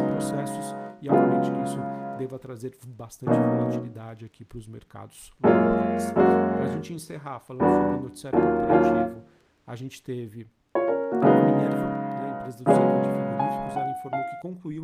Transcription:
X:1
M:4/4
L:1/16
Q:"Swing 16ths" 1/4=83
K:Dbmix
V:1 name="Upright piano"
z16 | z16 | z16 | z8 z3 [Fd] [DB] [B,G]2 z |
z8 z2 a2 g2 f2 |]
V:2 name="Upright piano"
[D,G,A,CE]4 z2 [D,G,A,CF]6 z4 | z2 [=B,,^F,^A,^C^D]2 z8 z2 [G,,_A,_B,_D=F]2- | [G,,A,B,DF]2 [G,,A,B,DG]2 z6 [_F,,=G,C=D_G]2 z2 [E,,_G,B,_D=F]2 | [E,,G,B,DF]2 z12 [D,G,A,CE]2- |
[D,G,A,CE]4 z2 [D,F,G,A,CD]6 z4 |]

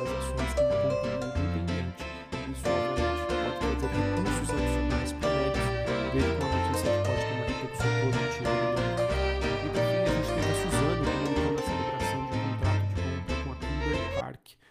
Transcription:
X:1
M:4/4
L:1/8
Q:"Swing" 1/4=186
K:F
V:1 name="Steel-string acoustic guitar"
c2 e d2 c2 f- | f6 z2 | [K:Bb] d2 d2 c2 B _c- | _c =B G B4 z |
d2 d2 c2 B A- | A c d e4 z | f2 f2 d2 c d | e2 e2 d2 c d |
e2 d2 c B2 A- | A6 z2 | [K:F] z8 |]
V:2 name="Violin"
z8 | z8 | [K:Bb] F2 F2 F2 D D- | D D =B, D4 z |
G2 G2 =E2 E C- | C E F A4 z | B2 B2 F2 F F | G2 G2 G2 E F |
G2 G2 E D2 C- | C6 z2 | [K:F] z4 z B c _d |]
V:3 name="Steel-string acoustic guitar"
[C,G,B,EG] z [C,G,B,EG] z [C,G,B,EG] z [C,G,B,EG] z | [F,CEA] z [F,CEA] z [F,CEA] z [F,CEA] z | [K:Bb] [D,F,B,DA] z [D,F,B,DA] z [D,F,B,DA] z [D,F,B,DA] z | [D,F,=B,DG] z [D,F,B,DG] z [D,F,B,DG] z [D,F,B,DG] z |
[C,G,B,=EG] z [C,G,B,EG] z [C,G,B,EG] z [C,G,B,EG] z | [F,CEA] z [F,CEA] z [F,CEA] z [F,CEA] z | [C,F,B,DB] z [C,F,B,DB] z [C,F,B,DB] z [C,F,B,DB] z | [C,G,B,EG] z [C,G,B,EG] z [C,G,B,EG] z [C,G,B,EG] z |
[E,G,B,DG] z [E,G,B,DG] z [E,G,B,DG] z [E,G,B,DG] z | [F,CEA] z [F,CEA] z [F,CEA] z [F,CEA] z | [K:F] [F,CEA] z [F,CEA] z [F,CEA] z [F,CEA] z |]
V:4 name="Steel-string acoustic guitar"
[C,G,B,EG] z [C,G,B,EG] z [C,G,B,EG] z [C,G,B,EG] z | [F,CEA] z [F,CEA] z [F,CEA] z [F,CEA] z | [K:Bb] [D,F,B,DA] z [D,F,B,DA] z [D,F,B,DA] z [D,F,B,DA] z | [D,F,=B,DG] z [D,F,B,DG] z [D,F,B,DG] z [D,F,B,DG] z |
[C,G,B,=EG] z [C,G,B,EG] z [C,G,B,EG] z [C,G,B,EG] z | [F,CEA] z [F,CEA] z [F,CEA] z [F,CEA] z | [C,F,B,DB] z [C,F,B,DB] z [C,F,B,DB] z [C,F,B,DB] z | [C,G,B,EG] z [C,G,B,EG] z [C,G,B,EG] z [C,G,B,EG] z |
[E,G,B,DG] z [E,G,B,DG] z [E,G,B,DG] z [E,G,B,DG] z | [F,CEA] z [F,CEA] z [F,CEA] z [F,CEA] z | [K:F] [F,CEA] z [F,CEA] z [F,CEA] z [F,CEA] z |]
V:5 name="Upright bass" clef=bass
C,,4 G,,,4 | F,,4 D,,2 C,,2 | [K:Bb] F,, z E,,2 D,,2 C,,2 | G,,,2 A,,,2 =B,,,2 D,,2 |
C,,2 B,,,2 C,,2 =E,,2 | F,,2 G,,2 A,,2 C,2 | B,,2 E,,2 D,,2 B,,,2 | C,,2 G,,,2 B,,,2 A,,,2 |
G,,,2 B,,,2 D,,2 E,, z | F,, z G,, z A,,2 G,,2 | [K:F] F,,2 D,,2 C,,2 F,,,2 |]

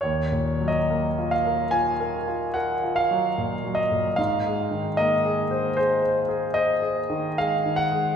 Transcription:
X:1
M:5/4
L:1/16
Q:1/4=74
K:Ebdor
V:1 name="Grand piano"
d3 e3 f2 a4 g2 f4 e2 | f4 e4 c4 e4 f2 g2 |]
V:2 name="Grand piano"
(3E,,2 B,,2 G,2 (3B,2 F2 B2 (3F2 B2 F2 (3B2 F2 G,2 (3B,,2 G,2 B,,2 | (3A,,2 A,2 E,2 (3B,2 A2 c2 (3A2 c2 A2 (3c2 A2 E,2 (3A,2 E,2 A,2 |]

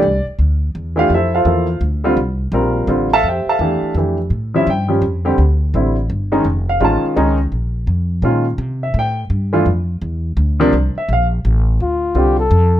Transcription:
X:1
M:3/4
L:1/8
Q:"Swing" 1/4=168
K:F
V:1 name="Flugelhorn"
z6 | z6 | z6 | z6 |
z6 | z6 | z6 | z6 |
z6 | z6 | z6 | [K:Dm] F2 G A3 |]
V:2 name="Grand piano"
d z4 [Ff] | [EAce] [FAcf]3 z2 | z4 z [Aefa] | [Gceg] [Aefa]3 z2 |
z e g z3 | z6 | z f a z3 | z6 |
z e g z3 | z6 | z e f z3 | [K:Dm] z6 |]
V:3 name="Grand piano"
z4 z [E,A,DG] | z2 [F,B,EA] z2 [D,G,CF] | z2 [G,CFB]2 [D,G,CF] z | z2 [E,A,DG]2 [E,A,DG] z |
z [F,G,^CE] z [F,G,CG] z [D,G,=CG] | z2 [D,G,CE] z2 [_E,_A,_D_E] | z2 [_E,^G,^CF]2 [E,G,C_E] z | z4 [_E,_A,_DF] z |
z4 z [E,A,DF] | z4 z [C,F,B,D] | z6 | [K:Dm] z2 [D,G,CF] z3 |]
V:4 name="Upright bass" clef=bass
C,, z D,,2 E,,2 | F,,2 E,,2 D,,2 | C,,2 B,,,2 A,,,2 | F,, z E,, z F,,2 |
A,,2 G,,2 F,,2 | D,,2 A,,,2 G,,,2 | F,,,2 A,,, z ^C,,2 | B,,,2 F,,2 B,,2 |
C,2 A,,2 G,,2 | F,,2 E,,2 D,,2 | C,, z B,,,2 A,,,2 | [K:Dm] D,,2 C,,2 F,,2 |]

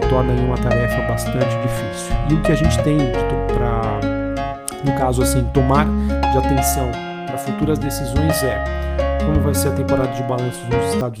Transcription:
X:1
M:4/4
L:1/16
Q:"Swing 16ths" 1/4=87
K:Db
V:1 name="Felt piano"
A4 e4 d6 e2 | d2 B2 A8 z4 | z4 a2 f8- f2 | e4 d6 z4 B2 |]
V:2 name="Nylon-string guitar" clef=bass
F,2 B,, A,2 B,,2 B, B,,2 F,2 B,, A,2 B,, | z G D,2 A,2 D, D2 D, z G D z D z | D, A,2 D2 D D,2 F,2 D, A,2 D2 D | D,2 F,2 D, A,2 D2 D D,2 F,2 D, A, |]
V:3 name="Upright bass" clef=bass
B,,,8 z4 F,,,3 E,, | G,,,6 A,,,4 z2 C,,4 | D,,8 z4 A,,,3 F,, | D,,6 F,,4 z4 F,, z |]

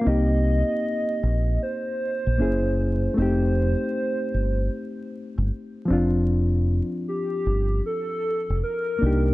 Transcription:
X:1
M:4/4
L:1/16
Q:"Swing 16ths" 1/4=77
K:Dphr
V:1 name="Soft synth lead"
e8 c8 | c12 z4 | z4 G4 A4 B4 |]
V:2 name="Reed electric piano"
[B,CEG]12 [^A,^C=E^G]4 | [A,CEG]12- [A,CEG]2 [F,CDF]2- | [F,CDF]12- [F,CDF]2 [B,DEG]2 |]
V:3 name="Fingered electric bass" clef=bass
C,,3 z3 B,,,2 z3 B,,, ^F,,,4 | F,,,3 z3 G,,,2 z3 G,,, z2 F,,,2- | F,,,3 z3 G,,,2 z3 F,,, z2 C,,2 |]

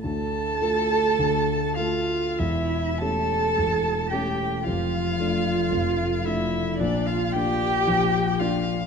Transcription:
X:1
M:4/4
L:1/16
Q:1/4=55
K:Dm
V:1 name="Violin"
a6 f2 e2 a4 g2 | f6 e2 d f g4 f2 |]
V:2 name="Cello"
A6 F2 E2 A4 G2 | F6 E2 D F G4 F2 |]
V:3 name="Grand piano"
[D,,D,]2 [A,FA]2 [D,,D,]2 [A,FA]2 [E,,,E,,]2 [A,^CG]2 [E,,,E,,]2 [A,CG]2 | [F,,,F,,]2 [A,DF]2 [F,,,F,,]2 [A,DF]2 [B,,,B,,]2 [B,DF]2 [B,,,B,,]2 [B,DF]2 |]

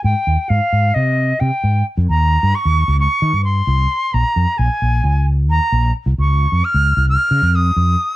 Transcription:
X:1
M:9/8
L:1/16
Q:3/8=88
K:Bbdor
V:1 name="Flute"
g4 f4 e4 g4 z2 | b4 d'4 d'4 c'6 | b4 a6 z2 b4 z2 | d'4 f'4 f'4 e'6 |]
V:2 name="Fretless electric bass" clef=bass
A,, z E,, z A,, z A,,2 C,4 C, z A,,2 z F,, | E,,3 G,, z E,,2 D,,2 z E, G,,3 C,,2 z2 | B,,, z F,, z B,,, z B,,,2 D,,4 E,, z B,,,2 z C,, | D,,3 F,, z D,,2 C,,2 z D, F,,3 F,,2 z2 |]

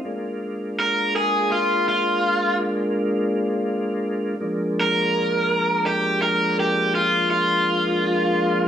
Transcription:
X:1
M:12/8
L:1/8
Q:3/8=55
K:Bbmix
V:1 name="Overdriven electric guitar"
z2 B A F F2 z4 z | z B3 G B G F F4 |]
V:2 name="Tonewheel organ"
[A,B,DF]12 | [F,A,B,D]12 |]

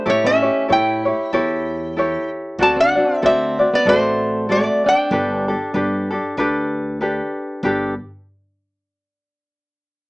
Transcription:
X:1
M:4/4
L:1/16
Q:"Swing" 1/4=95
K:G
V:1 name="Resonator guitar played with a steel bar"
^c e3 g8- g2 z2 | a f3 e3 d c4 d2 g2- | g12 z4 | z16 |]
V:2 name="Ukulele"
[EGA^c]2 [EGc]2 [EGAc]2 [EGc]2 [EGAc]4 [EGAc]4 | [CFAd]2 [CFd]2 [CFAd]2 [CFd]2 [CFAd]4 [CFAd]2 [Cd]2 | [DGAB]2 [DGA]2 [DGAB]2 [DGA]2 [DGAB]4 [DGAB]4 | [DGAB]2 z12 z2 |]
V:3 name="Steel-string acoustic guitar"
A, ^C3 E8- E2 z2 | F D3 C3 B, A,4 A,2 D2- | D12 z4 | z16 |]
V:4 name="Upright bass" clef=bass
A,,4 A,,4 E,,8 | D,,4 D,,4 A,,,8 | G,,,4 G,,,4 D,,8 | G,,,2 z12 z2 |]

